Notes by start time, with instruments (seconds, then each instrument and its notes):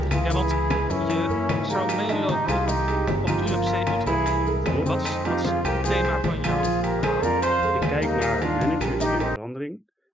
Already playing: fingered electric bass C#2
0.10 upright piano E3 E4 E5, trombone F4, flute G#4, high bongo, high conga, high timbale, claves, maracas
0.30 upright piano E3 E4 E5, trombone E4, flute G#4, high bongo, high conga, maracas
0.51 high conga, high timbale, maracas
0.70 upright piano G#3 G#4 B4, high bongo, high conga, high timbale, low timbale, claves, maracas
0.90 fingered electric bass F#2, upright piano E3 E4 E5, trombone C#4, flute E4, high bongo, high conga, maracas
1.10 high bongo, high conga, high timbale, maracas
1.29 fingered electric bass F#2, upright piano A#3 A#4 C#5, high bongo, high conga, maracas
1.49 fingered electric bass G#2, high bongo, low bongo, high conga, high timbale, low timbale, claves, maracas
1.69 upright piano F#3 G4 G#4, trombone A#3, flute D#4, high bongo, maracas
1.89 high bongo, high conga, high timbale, claves, maracas
2.08 upright piano D#3 D#4 D#5, trombone D4, flute F4, high conga, high timbale, maracas
2.28 trombone D#4, flute G4, high bongo, high conga, low timbale, maracas
2.48 fingered electric bass C2, upright piano G3 G4 G#4, trombone F4, flute G#4, high bongo, high conga, high timbale, claves, maracas
2.68 upright piano D#3 D#4 D#5, trombone D#4, flute G4, high bongo, high conga, maracas
2.88 upright piano G#3 G4 G#4, high bongo, high conga, high timbale, maracas
3.07 fingered electric bass G1, high bongo, low bongo, high conga, high timbale, low timbale, maracas
3.27 upright piano F3 F4 F5, trombone D#4, flute G4, high bongo, high conga, high timbale, claves, maracas
3.40 trombone E4, flute G4
3.46 upright piano F3 F4, trombone F4, flute A#4, high bongo, high conga, maracas
3.67 high conga, high timbale, maracas
3.87 upright piano A#3 A#4 C#5, high bongo, high conga, high timbale, low timbale, claves, maracas
4.06 fingered electric bass C2, upright piano E3 E4 E5, trombone E4, flute G#4, high bongo, high conga, maracas
4.26 high bongo, high conga, high timbale, maracas
4.46 upright piano G#3 G#4 A#4, high bongo, high conga, maracas
4.65 fingered electric bass F2, high bongo, low bongo, high conga, high timbale, low timbale, claves, maracas
4.84 upright piano G#3 G#4 C5, trombone C4, flute D#4, high bongo, high conga, maracas
5.05 high bongo, high conga, high timbale, claves, maracas
5.25 upright piano F3 F4 F5, trombone D#4, flute G4, high conga, high timbale, maracas
5.44 trombone F4, flute G#4, high bongo, high conga, low timbale, maracas
5.64 fingered electric bass C2, upright piano G#3 G#4 C5, trombone G4, flute A#4, high bongo, high conga, high timbale, claves, maracas
5.83 upright piano F3 F4 F5, trombone G#4, flute C5, high bongo, high conga, maracas
6.04 upright piano G#3 G#4 C5, high bongo, high conga, high timbale, maracas
6.24 fingered electric bass A#1, high bongo, low bongo, high conga, high timbale, low timbale, maracas
6.44 upright piano F3 F4 F5, trombone F4, flute G#4, high bongo, high conga, high timbale, claves, maracas
6.63 upright piano F3 F4 F5, high bongo, high conga, maracas
6.83 trombone G4, flute A#4, high conga, high timbale, maracas
7.03 upright piano G#3 G#4 A#4, trombone G#4, flute C5, high bongo, high conga, high timbale, low timbale, claves, maracas
7.22 fingered electric bass F2, upright piano F3 F4 F5, trombone A#4, flute D5, high bongo, high conga, maracas
7.42 trombone C5, flute F5, high bongo, high conga, high timbale, maracas
7.62 fingered electric bass F2, upright piano G#3 G#4 A#4, high bongo, high conga, maracas
7.81 fingered electric bass D#2, high bongo, low bongo, high conga, high timbale, low timbale, claves, maracas
8.02 upright piano G3 G4 A#4, trombone A#3, flute D#4, high bongo, maracas
8.22 high bongo, high conga, high timbale, claves, maracas
8.41 upright piano D#3 F4 F5, trombone D4, flute F4, high conga, high timbale, maracas
8.61 high bongo, high conga, low timbale, maracas
8.80 fingered electric bass A#1, upright piano G3 G4 A#4, high bongo, high conga, high timbale, claves, maracas
9.00 upright piano D#3 D#4 D#5, trombone D#4, flute G4, high bongo, high conga, maracas
9.20 upright piano G3 G4 A#4, trombone C4, flute D#4, high bongo, high conga, high timbale, maracas